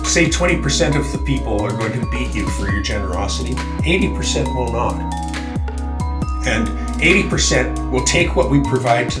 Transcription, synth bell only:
0.05 C#6
0.92 B5
1.59 A#5
2.03 C#6
2.47 B5
2.69 C#6
3.57 B5
4.46 A#5
5.12 G#5
6.01 B5
6.22 D#6
7.10 C#6
7.98 B5
8.65 A#5
9.09 C#6

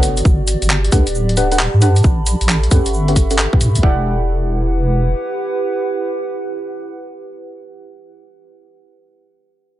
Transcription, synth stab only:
Already playing: D4 A4 B4 C#5 F#5
0.92 D4 G4 A4 B4 F#5
1.37 D4 G4 A4 B4 F#5
1.52 D4 G4 A4 B4 F#5
1.82 D4 G4 A4 B4 F#5
2.71 C#4 G4 A4 B4 F#5
3.08 C#4 G4 A4 B4 F#5
3.31 C#4 G4 A4 B4 F#5
3.53 C#4 G4 A4 B4 F#5
3.83 E4 G4 A4 D5 F#5

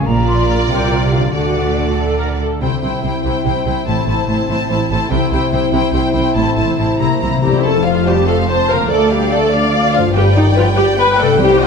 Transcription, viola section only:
0.06 F4
1.33 F#4
1.98 A4
2.19 A#4
2.40 A4
2.61 E4
2.83 E4
3.04 E4
3.25 E4
3.45 E4
3.67 E4
3.87 E4
4.08 E4
4.29 E4
4.50 E4
4.69 E4
4.91 E4
5.11 E4
5.32 E4
5.52 E4
5.73 E4
5.93 E4
6.14 E4
6.36 E4
6.56 E4
6.79 E4
6.99 E4
7.21 E4
7.42 E4 G4
7.64 A4
7.84 F4
8.07 G4
8.27 A4
8.49 C5
8.70 A#4
8.91 A4
9.12 G4
9.33 A4
9.53 D5
9.94 F4
10.15 G4
10.36 D#4
10.56 F4
10.77 G4
10.98 B4
11.19 A4
11.40 G4
11.60 F4

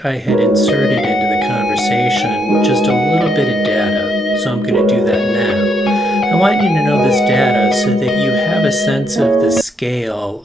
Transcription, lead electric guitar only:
0.69 D#5
0.98 F5
1.05 F#5
1.42 G#5
1.79 F#5
2.17 G#5
2.90 F#5
3.21 D5
3.27 D#5
3.66 D#5
5.14 C#5
5.51 C#5
5.87 G#5
6.23 F#5
6.61 G#5
7.17 F#5
7.34 F#5
7.71 D#5
8.08 D#5
9.57 C#5

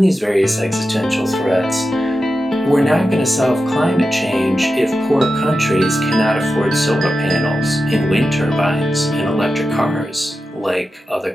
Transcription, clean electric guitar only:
0.44 A2
0.73 A3
1.03 C4
1.33 A4
1.63 E4
1.92 C4
2.22 E4
2.52 A3
2.82 A2
3.12 A3
3.42 C4
3.72 A4
4.02 E4
4.33 C4
4.63 E4
4.92 A3
5.22 D2
5.52 A2
5.83 D3
6.12 E4
6.43 A3
6.72 D3
7.03 A3
7.33 A2
7.63 D2
7.92 A2
8.22 D3
8.52 E4
8.81 A3
9.12 D3
9.42 A3
9.71 A2

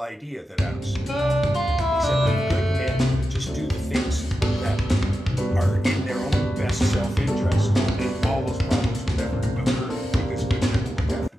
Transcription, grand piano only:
0.58 F3 A3 C4 D4 G4
2.27 F3 A3 C4 D4 G4
2.49 F#3 A3 C4 E4 G#4
3.47 F#3 C4 D4 E4 A4
4.41 G3 B3 D4 F#4 A4
5.37 G3 B3 D4 F#4 B4
6.08 G3 B3 D4 F#4 B4
6.32 G3 B3 D4 F#4 B4
7.27 G3 B3 D4 F#4 A4
7.52 G5
7.75 E5
7.98 G3 B3 D4 F#4 B4 D5
8.22 A#3 C4 D4 F4 A4
9.18 A#3 C4 D4 F4 C5
9.89 A#3 C4 D4 F4 A4
10.13 A#3 C4 D4 F4 G4
11.08 A#3 C4 D4 F4 G4

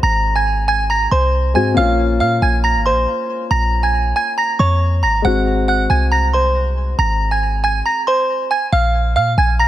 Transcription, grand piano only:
Already playing: G#3 C4 F#4
1.54 G#3 C4 F#4
1.74 A#3 C#4
1.79 F4
5.22 G#3 C4
5.27 F#4

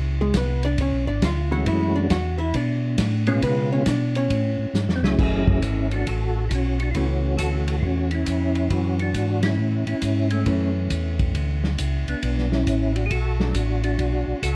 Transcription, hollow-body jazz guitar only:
0.21 G#3 G#4
0.37 B3 B4
0.65 D4 D5
0.81 C#4 C#5
1.07 D4 D5
1.24 F4 F5
1.52 F#4 F#5
1.67 E4 E5
1.96 D4 D5
2.11 F#4 F#5
2.38 E4 E5
2.55 D4 D5
3.28 C#4 C#5
3.43 B3 B4
3.72 C#4 C#5
3.88 D4 D5
4.16 C#4 C#5
5.19 E3 A3 C#4
6.96 E3 A3 C#4
8.71 E3
10.46 E3 A3 C#4
13.41 F#3 A3 D4

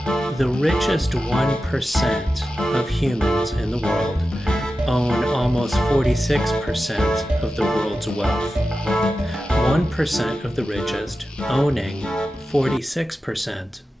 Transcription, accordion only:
0.06 F4 A4 D5
0.70 F4 A4 D5
1.32 E4 A4 C#5
1.94 E4 A4 E5
2.58 F4 A4 D5
3.20 F4 A4 D5
3.84 E4 A4 C#5
4.47 E4 A4 E5
5.09 F4 A4 D5
5.72 F4 A4 D5
6.36 E4 A4 C#5
6.98 E4 A4 C#5
7.61 F4 A4 D5
8.23 F4 A4 D5
8.86 E4 A4 C#5
9.49 E4 A4 C#5
10.12 D4 F4 A4
10.75 D4 F4 A4
11.39 C#4 E4 A4
12.02 C#4 E4 A4
12.65 D4 F4 A4

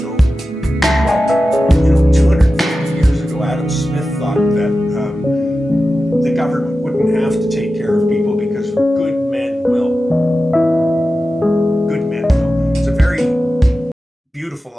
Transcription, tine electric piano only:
Already playing: A3 C#4 E4 B4
0.84 E5 A5
1.08 D#5 G#5
1.29 B4 E5
1.52 G#4 C#5
1.69 E3 C#4
1.73 D#4 B4
4.36 G#3 G#4
5.24 C#4 C#5
5.70 E3 A3 C#4
6.12 B3 B4
6.94 G#4
7.00 A3 A4
7.89 G#3 G#4
8.77 C#4 C#5
9.65 B3 B4
10.10 E3 B3 D#5
10.53 E4 E5
11.42 G#3 G#4
12.24 D#5
12.30 E3 A3 C#4 C#5
13.18 B3 B4

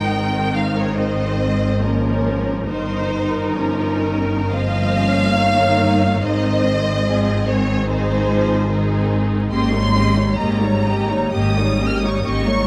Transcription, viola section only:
Already playing: D#4
0.08 D#3
0.96 D#3 D#4
1.39 C4
1.80 F3 A#3
2.69 D#3 D#4
3.11 D#3
3.55 F3 C#4
4.03 D#3
4.51 F3 A#3
5.37 D#3
6.23 D#3 C4
7.07 F3
7.48 D#3
7.90 D#3
8.30 F3
8.70 D#3 C4
9.52 A#3 C#4
9.73 G3 A#3
9.96 A#3 C#4
10.18 G3 A#3
10.39 A#3 C#4
10.61 G3 A#3
10.86 A#3 C#4
11.09 G3 A#3
11.34 A#3 C#4
11.58 G3 A#3
11.80 A#3 C#4
12.02 G3 A#3
12.24 A#3 C#4
12.46 G3 A#3

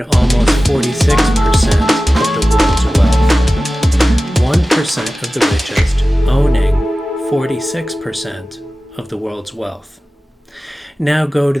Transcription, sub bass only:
0.13 F#1
0.66 C#2
1.10 F#1
2.07 C#2
2.42 A1
2.60 F#1
2.77 B1
2.95 B1
3.48 F#1
3.92 B1
5.77 F#1

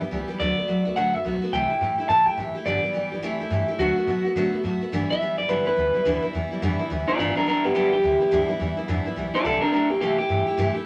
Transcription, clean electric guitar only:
0.40 D5
0.96 F#5
1.14 E5
1.53 G5
2.09 A5
2.26 G5
2.66 D5
3.79 F#4
5.10 E5
5.38 D5
5.49 B4
5.67 B4
7.08 F4 D5
7.19 F4 D5
7.36 D4 A#4
7.48 D4 A#4
7.64 B3 G4
7.75 B3 G4
7.93 G4
9.35 F4 D5
9.44 A4 D5
9.61 D4 A#4
9.72 D4 A#4
9.89 A#3 G4
10.01 A#3 G4
10.18 G4

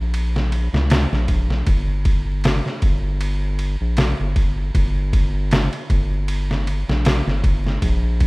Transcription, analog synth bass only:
Already playing: A#1
0.73 C#2
1.12 A#1
1.29 A#1
1.67 G1
2.83 G1
3.81 A#1
4.20 G1
4.37 G1
4.75 G1
5.90 G1
6.88 A#1
7.27 G1
7.44 G1
7.82 A#1

